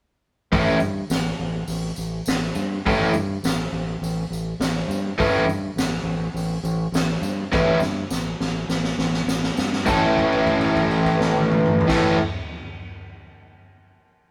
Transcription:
0.52 A1 A2 E3 A3 C#4 E4, kick, open hi-hat
0.80 G2, tambourine
1.10 A1, snare, open hi-hat, tambourine
1.39 A1
1.68 A1, open hi-hat, tambourine
1.96 A1, tambourine
2.26 A1, snare, open hi-hat, tambourine
2.55 G2, tambourine
2.86 A1 A2 E3 A3 C#4 E4, kick, open hi-hat
3.14 G2, tambourine
3.43 A1, snare, open hi-hat, tambourine
3.72 A1
4.01 A1, open hi-hat, tambourine
4.30 A1, tambourine
4.60 A1, snare, open hi-hat, tambourine
4.88 G2, tambourine
5.18 A1 A2 E3 A3 C#4 E4, kick, open hi-hat
5.45 G2
5.49 tambourine
5.76 A1, snare, open hi-hat, tambourine
6.04 A1
6.34 A1, open hi-hat, tambourine
6.63 A1, tambourine
6.92 A1, snare, open hi-hat, tambourine
7.21 G2, tambourine
7.52 A1 A2 E3 A3 C#4 E4, kick, snare, tambourine
7.80 G2, snare, tambourine
8.11 A1, snare, tambourine
8.40 A1, snare, tambourine
8.69 A1, snare, tambourine
8.84 snare
8.98 A1, snare
9.13 snare
9.26 A1, snare, tambourine
9.44 snare
9.57 G2, snare, tambourine
9.73 snare
9.86 A1 A2 E3 A3 C#4 E4 A4, kick, crash, tambourine
10.18 kick, crash
10.32 crash
10.47 kick, crash
10.61 crash
10.76 kick, crash
10.91 crash
11.06 kick, crash
11.21 snare
11.36 high tom
11.51 mid tom
11.66 mid tom
11.80 floor tom
11.87 A1 A2 E3 A3 C#4 E4 A4, kick, snare, crash

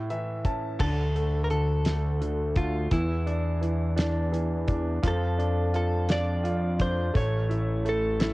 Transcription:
Already playing: A2
0.10 E3 E5, closed hi-hat
0.45 C#4 A5, kick, closed hi-hat
0.80 D2 D3 A4, kick, crash
1.16 A3, closed hi-hat
1.44 A#4
1.50 D3 A4, closed hi-hat
1.85 A3, snare, closed hi-hat
2.21 D3, closed hi-hat
2.56 A3 F4, kick, closed hi-hat
2.91 E2 E3 E4, kick, closed hi-hat
3.27 D4, closed hi-hat
3.61 E3, closed hi-hat
3.97 D4, snare, closed hi-hat
4.32 E3, closed hi-hat
4.67 D4, kick, closed hi-hat
5.03 F2 F3, kick, closed hi-hat
5.08 A4
5.38 D4, closed hi-hat
5.73 F4 A4, closed hi-hat
6.09 D4 D5, snare, closed hi-hat
6.43 F4, closed hi-hat
6.79 D4 C5, kick, closed hi-hat
7.14 A1 A3 C#5, kick, closed hi-hat
7.49 E4, closed hi-hat
7.85 A3, closed hi-hat
7.89 A4
8.20 E4, snare, closed hi-hat

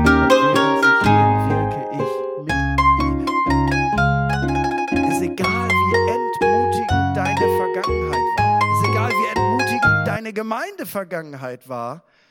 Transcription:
Already playing: D#2
0.04 C#4 D#4 G4 A#4
0.30 G#4 C5
0.53 C#4 D#4 G4 A#4 C#5
0.83 G4 A#4
1.01 G#1 G#3 D#4
1.06 G#4
1.50 G#4 C5 G5
1.99 G4 G#4 C5
2.49 C#2 C#3 G#5
2.78 C6
2.98 C#4 D#4 F4 C#6
3.27 C6
3.46 C#2 C#4 D#4 F4
3.50 A#5
3.68 G#5 A#5
3.92 C#2 G#3
3.98 F5
4.30 F#5 G#5
4.42 C#4 D#4 F4
4.48 G#5
4.55 G#5
4.64 G#5
4.71 G#5
4.78 G#5
4.88 C#4 G#5
4.92 F2 D#4 F4
4.96 G#5
5.03 G#5
5.10 G#5
5.40 F#2 F#3
5.44 C#6
5.70 C6
5.91 F#4 G#4 A#4 A#5
6.41 F#2 F#4 G#4 A#4 G#5
6.89 F#2 C#3 F#5
7.25 G#5
7.37 F#4 A#5
7.41 G#4 A#4
7.84 F#4 C#6
7.88 D#2 G#4 A#4
8.13 A#5
8.38 G#2 G#3 G#5
8.61 C6
8.84 F#4 G#4 C5 C#6
9.10 C6
9.36 G#2 F#4 G#4 C5 A#5
9.59 G#5
9.82 G#2 D#3 F5

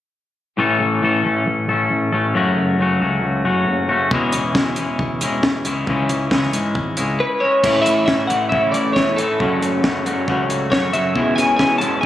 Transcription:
0.57 A1 A2 E3 A3 C#4 A4
0.80 A1
1.02 A1 E3 A3 C#4 A4
1.24 A1 A3 C#4 A4
1.46 A1
1.68 A1 A3 C#4 A4
1.90 A1
2.12 A1 A3 C#4 A4
2.34 F#1 F#2 C#3 F#3 A3 C#4 F#4
2.55 F#1
2.78 F#1 F#3 A3 C#4
2.82 F#4
3.00 C#2 F#3 A3 C#4 F#4
3.21 C#2
3.44 F#1 F#3 A3 C#4 F#4
3.67 F#1
3.88 F#1 F#3 A3 C#4 F#4
4.11 E1 E2 B2 E3 G#3 C#4 E4, kick
4.32 E1, closed hi-hat
4.55 E1 E3 G#3 C#4 E4, kick, snare
4.76 E1 C#4 E4, closed hi-hat
4.81 E3 G#3
4.99 E1, kick
5.21 E1 G#3 C#4 E4, closed hi-hat
5.26 E3
5.43 kick, snare
5.65 C#2 C#3 E3 G#3 C#4 E4, closed hi-hat
5.87 C#2 C#3 E3 G#3 C#4 E4, kick
6.09 C#2, closed hi-hat
6.31 C#2 E3 G#3 C#4 E4, kick, snare
6.43 snare
6.53 G#2 G#3 C#4 E4, closed hi-hat
6.75 G#1, kick
6.97 C#2 G#3 C#4 E4, closed hi-hat
7.20 B4
7.40 G#3 C#4 E4 C#5
7.63 A1 A2 E3 A3 C#4 E4, kick, crash
7.82 A1 E5
7.86 closed hi-hat
8.06 A1 A2 E3 A3 C#4 E4 E5, kick, snare
8.27 A1 A2 E3 A3 C#4 E4 F#5, closed hi-hat
8.49 A1 A2 E3 A3 C#4 E4 E5, kick
8.72 A1 D5, closed hi-hat
8.93 E1 A2 C#5, kick, snare
8.97 E3 A3 C#4 E4
9.16 A1 A2 E3 A3 C#4 E4 A4, closed hi-hat
9.40 F#1 F#2 C#3 F#3 A3 C#4 F#4, kick
9.62 F#1, closed hi-hat
9.83 F#1 F#2 C#3 F#3 A3 C#4 F#4, kick, snare
10.05 F#1 F#2 C#3 F#3 A3 C#4 F#4, closed hi-hat
10.27 C#2 F#2 C#3 F#3 A3 C#4 F#4, kick
10.50 closed hi-hat
10.70 F#1 F#2 C#3 F#3 A3 C#4 F#4 C#5, kick, snare
10.92 F#1 F#2 C#3 F#3 A3 C#4 F#4 E5, closed hi-hat
11.15 E1 E2 B2 E3 G#3 B3 C#4 E4 G#4, kick
11.36 E1 G#5, snare, closed hi-hat
11.57 E1 E2 B2 E3 B3 G#4 G#5, kick, snare
11.61 G#3 C#4 E4
11.78 E1 E2 B2 E3 B3 G#4 A5, closed hi-hat
11.83 G#3 C#4 E4
12.01 G#5

